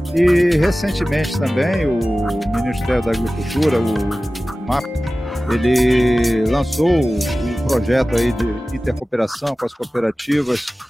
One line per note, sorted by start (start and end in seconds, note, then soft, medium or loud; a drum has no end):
0.00 0.10 D2 medium
0.00 0.59 C4 medium
0.00 0.64 C4 medium
0.00 0.59 D4 medium
0.00 0.61 D4 medium
0.00 0.64 E4 medium
0.00 0.62 F4 medium
0.00 0.64 A4 medium
0.00 0.61 C5 medium
0.08 0.34 D5 medium
0.08 shaker soft
0.23 0.38 D2 medium
0.35 0.87 A4 medium
0.35 shaker medium
0.51 0.83 G1 medium
0.51 shaker soft
0.59 5.03 F3 medium
0.59 1.41 A#3 medium
0.59 2.82 A#3 medium
0.59 1.42 D4 medium
0.59 1.43 F4 medium
0.59 2.82 G4 medium
0.59 kick loud
0.59 low woodblock medium
0.63 1.44 G4 medium
0.63 1.45 A5 loud
0.63 shaker soft
0.91 1.24 G1 medium
0.91 1.43 A#4 medium
0.91 shaker medium
1.06 low woodblock medium
1.06 shaker soft
1.19 shaker soft
1.34 1.66 G2 medium
1.34 low woodblock medium
1.43 2.80 A#3 medium
1.43 2.81 D4 medium
1.43 2.82 F4 medium
1.43 shaker medium
1.47 2.83 G4 medium
1.47 2.83 A#4 loud
1.47 1.75 C5 medium
1.62 shaker soft
1.73 1.83 D2 loud
1.73 2.03 D5 loud
1.73 kick loud
1.73 cross-stick medium
1.73 shaker soft
2.01 2.60 F5 loud
2.01 kick loud
2.01 shaker medium
2.17 2.33 G1 medium
2.17 shaker soft
2.29 shaker soft
2.45 2.60 G1 loud
2.57 3.10 G5 loud
2.57 shaker medium
2.72 3.05 F1 loud
2.72 shaker soft
2.81 5.05 G#3 medium
2.81 3.63 C4 medium
2.81 3.64 D#4 medium
2.81 5.05 D#4 medium
2.81 3.65 F4 medium
2.81 5.05 G5 medium
2.81 kick loud
2.81 low woodblock medium
2.81 shaker soft
2.86 3.66 G4 medium
2.86 3.67 G#4 loud
3.12 3.46 F1 medium
3.12 shaker medium
3.28 low woodblock medium
3.28 shaker soft
3.41 shaker soft
3.56 3.88 F2 loud
3.56 low woodblock medium
3.64 5.02 C4 medium
3.64 5.03 D#4 medium
3.64 5.04 F4 medium
3.69 5.05 G4 medium
3.69 5.06 G#4 loud
3.69 shaker medium
3.85 shaker soft
3.96 4.05 C2 medium
3.96 kick loud
3.96 cross-stick medium
3.96 shaker soft
4.23 kick medium
4.23 shaker medium
4.39 4.47 F1 medium
4.39 shaker soft
4.52 shaker soft
4.67 4.74 F1 medium
4.80 5.66 C5 medium
4.80 shaker medium
4.95 5.27 D2 medium
4.95 shaker soft
5.04 5.86 C4 medium
5.04 9.00 C4 medium
5.04 5.87 D4 medium
5.04 9.00 D4 medium
5.04 5.88 E4 medium
5.04 kick loud
5.04 low woodblock medium
5.04 shaker soft
5.09 5.88 F4 medium
5.09 5.89 A4 medium
5.34 5.68 D2 medium
5.34 shaker medium
5.51 low woodblock medium
5.51 shaker soft
5.63 6.20 F5 loud
5.63 shaker soft
5.78 6.10 A1 loud
5.78 low woodblock medium
5.87 7.25 C4 medium
5.87 7.26 D4 medium
5.87 7.26 E4 medium
5.87 shaker medium
5.92 7.27 F4 medium
5.92 7.28 C5 medium
6.07 shaker soft
6.18 6.28 A1 medium
6.18 6.47 E5 loud
6.18 kick loud
6.18 cross-stick medium
6.18 shaker soft
6.46 7.04 C5 medium
6.46 kick loud
6.46 shaker medium
6.62 6.77 D2 medium
6.62 shaker soft
6.74 shaker soft
6.89 7.05 D2 loud
7.02 8.09 D5 medium
7.02 shaker medium
7.17 7.49 D2 loud
7.17 shaker soft
7.26 8.08 C4 medium
7.26 8.09 D4 medium
7.26 8.10 E4 medium
7.26 kick loud
7.26 low woodblock medium
7.26 shaker soft
7.31 8.10 F4 medium
7.31 8.11 A4 loud
7.57 7.91 D2 medium
7.57 shaker medium
7.73 low woodblock medium
7.73 shaker soft
7.85 shaker soft
8.00 8.33 A1 loud
8.00 low woodblock medium
8.09 9.00 C4 medium
8.09 9.00 D4 medium
8.09 9.00 E4 medium
8.13 9.00 F4 medium
8.13 9.00 C5 loud
8.13 shaker medium
8.29 shaker soft
8.40 8.50 A1 loud
8.40 kick loud
8.40 cross-stick medium
8.40 shaker soft
8.68 kick medium
8.68 shaker medium
8.84 8.99 D2 medium
8.84 shaker soft
8.96 9.00 D5 medium
8.96 shaker soft